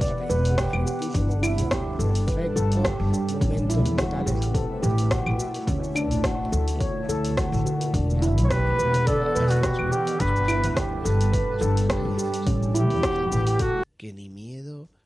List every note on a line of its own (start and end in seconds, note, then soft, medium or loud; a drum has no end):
0.00 1.12 E3 medium
0.00 1.12 B3 medium
0.00 0.16 D5 medium
0.00 1.12 F#5 medium
0.00 kick loud
0.00 open hi-hat medium
0.00 shaker soft
0.30 0.66 E1 medium
0.30 0.44 B4 loud
0.30 shaker medium
0.45 open hi-hat soft
0.45 shaker soft
0.58 0.72 G4 medium
0.58 kick loud
0.58 cross-stick loud
0.58 open hi-hat medium
0.58 shaker soft
0.73 0.82 E1 medium
0.73 claves medium
0.86 1.01 G4 medium
0.86 shaker medium
1.02 open hi-hat soft
1.02 shaker soft
1.14 1.60 G1 loud
1.14 3.38 G3 medium
1.14 3.39 D4 medium
1.14 1.29 D4 medium
1.14 3.38 A4 medium
1.14 kick loud
1.14 open hi-hat medium
1.14 shaker soft
1.31 shaker soft
1.43 1.70 E4 loud
1.43 open hi-hat soft
1.43 claves medium
1.43 shaker medium
1.58 1.93 D2 medium
1.58 open hi-hat soft
1.58 shaker soft
1.71 1.86 G4 medium
1.71 kick loud
1.71 cross-stick loud
1.71 open hi-hat medium
1.71 shaker soft
1.99 2.36 G1 medium
1.99 2.26 A4 medium
1.99 shaker medium
2.15 open hi-hat soft
2.15 shaker soft
2.27 2.42 B4 medium
2.27 kick loud
2.27 open hi-hat medium
2.27 shaker soft
2.56 2.92 G1 medium
2.56 2.71 A4 loud
2.56 shaker medium
2.72 open hi-hat soft
2.72 shaker soft
2.84 2.99 G4 medium
2.84 kick loud
2.84 cross-stick loud
2.84 open hi-hat medium
2.84 shaker soft
3.00 3.09 G1 medium
3.13 3.28 G4 medium
3.13 shaker medium
3.29 open hi-hat soft
3.29 shaker soft
3.41 3.85 A1 loud
3.41 7.90 A3 medium
3.41 3.56 C#4 medium
3.41 7.90 E4 medium
3.41 5.65 B4 medium
3.41 kick loud
3.41 open hi-hat medium
3.41 shaker soft
3.58 shaker soft
3.69 3.96 E4 loud
3.69 open hi-hat soft
3.69 shaker medium
3.85 4.20 E2 medium
3.85 open hi-hat soft
3.85 shaker soft
3.98 4.12 F#4 medium
3.98 kick loud
3.98 cross-stick loud
3.98 open hi-hat medium
3.98 shaker soft
4.26 4.62 A1 medium
4.26 4.53 G4 medium
4.26 shaker medium
4.42 open hi-hat soft
4.42 shaker soft
4.54 4.69 A4 medium
4.54 kick loud
4.54 open hi-hat soft
4.54 shaker soft
4.82 5.19 A1 loud
4.82 4.97 G4 loud
4.82 shaker medium
4.98 open hi-hat soft
4.98 shaker soft
5.11 5.25 F#4 medium
5.11 kick loud
5.11 cross-stick loud
5.11 open hi-hat medium
5.11 shaker soft
5.26 5.35 A1 medium
5.26 claves medium
5.39 5.54 F#4 medium
5.39 shaker medium
5.54 open hi-hat soft
5.54 shaker soft
5.67 6.11 D2 loud
5.67 7.92 D3 medium
5.67 5.82 C#4 medium
5.67 kick loud
5.67 open hi-hat medium
5.67 shaker soft
5.84 shaker soft
5.95 6.22 D4 loud
5.95 open hi-hat soft
5.95 claves medium
5.95 shaker medium
6.11 6.46 A1 medium
6.11 open hi-hat soft
6.11 shaker soft
6.24 6.39 F#4 medium
6.24 kick loud
6.24 cross-stick loud
6.24 open hi-hat medium
6.24 shaker soft
6.52 6.89 D2 medium
6.52 6.79 A4 medium
6.52 shaker medium
6.68 open hi-hat soft
6.68 shaker soft
6.81 6.95 C#5 medium
6.81 kick loud
6.81 open hi-hat soft
6.81 shaker soft
7.09 7.45 D2 medium
7.09 7.24 A4 loud
7.09 shaker medium
7.25 open hi-hat soft
7.25 shaker soft
7.37 7.52 F#4 medium
7.37 kick loud
7.37 cross-stick medium
7.37 open hi-hat soft
7.37 shaker soft
7.52 7.62 A1 medium
7.52 shaker soft
7.66 7.80 F#4 medium
7.66 shaker medium
7.81 open hi-hat soft
7.81 shaker soft
7.92 8.38 E1 loud
7.92 10.17 E3 medium
7.92 10.17 B3 medium
7.92 8.09 D4 medium
7.92 10.17 F#5 medium
7.92 kick loud
7.92 open hi-hat soft
7.92 shaker soft
8.10 shaker soft
8.22 8.49 E4 loud
8.22 open hi-hat soft
8.22 shaker medium
8.38 8.73 B1 medium
8.38 open hi-hat soft
8.38 shaker soft
8.44 8.51 C#5 medium
8.50 8.65 G4 medium
8.50 9.09 B4 loud
8.50 kick loud
8.50 cross-stick medium
8.50 open hi-hat soft
8.50 shaker soft
8.79 9.15 E1 medium
8.79 9.06 B4 medium
8.79 shaker medium
8.94 open hi-hat soft
8.94 shaker soft
9.07 9.52 A4 loud
9.07 9.22 D5 medium
9.07 kick loud
9.07 open hi-hat medium
9.07 shaker soft
9.35 9.72 E1 medium
9.35 9.50 B4 loud
9.35 shaker medium
9.50 9.93 F#4 medium
9.50 open hi-hat soft
9.50 shaker soft
9.63 9.78 G4 medium
9.63 kick medium
9.63 cross-stick medium
9.63 open hi-hat medium
9.63 shaker soft
9.79 9.88 E1 medium
9.79 claves medium
9.92 10.22 G4 medium
9.92 10.07 G4 medium
9.92 shaker medium
10.07 open hi-hat soft
10.07 shaker soft
10.20 10.66 G1 loud
10.20 12.45 G3 medium
10.20 10.35 D4 medium
10.20 12.44 D4 medium
10.20 12.44 A4 medium
10.20 10.77 B4 loud
10.20 kick loud
10.20 open hi-hat medium
10.20 shaker soft
10.36 shaker soft
10.48 10.75 E4 loud
10.48 open hi-hat soft
10.48 claves medium
10.48 shaker medium
10.64 10.99 D2 medium
10.64 open hi-hat soft
10.64 shaker soft
10.76 10.91 G4 medium
10.76 kick loud
10.76 cross-stick medium
10.76 open hi-hat medium
10.76 shaker soft
11.05 11.42 G1 loud
11.05 11.32 A4 medium
11.05 shaker medium
11.21 open hi-hat soft
11.21 shaker soft
11.33 11.48 B4 medium
11.33 kick loud
11.33 open hi-hat medium
11.33 shaker soft
11.61 11.98 G1 loud
11.61 11.76 A4 loud
11.61 shaker medium
11.77 open hi-hat soft
11.77 shaker soft
11.89 12.04 G4 medium
11.89 kick medium
11.89 cross-stick loud
11.89 open hi-hat medium
11.89 shaker soft
12.05 12.14 G1 medium
12.17 12.33 G4 medium
12.17 shaker medium
12.34 open hi-hat soft
12.34 shaker soft
12.46 12.90 A1 loud
12.46 13.84 A3 medium
12.46 12.61 C#4 medium
12.46 13.84 E4 medium
12.46 13.84 B4 medium
12.46 kick loud
12.46 open hi-hat medium
12.46 shaker soft
12.63 shaker soft
12.74 13.02 E4 loud
12.74 13.57 G4 loud
12.74 open hi-hat soft
12.74 shaker medium
12.90 13.25 E2 medium
12.90 open hi-hat soft
12.90 shaker soft
13.03 13.18 F#4 medium
13.03 kick loud
13.03 cross-stick medium
13.03 open hi-hat medium
13.03 shaker soft
13.31 13.68 A1 medium
13.31 13.58 G4 medium
13.31 shaker medium
13.47 open hi-hat soft
13.47 shaker soft
13.59 13.84 F#4 loud
13.59 13.74 A4 medium
13.59 kick medium
13.59 open hi-hat medium
13.59 shaker soft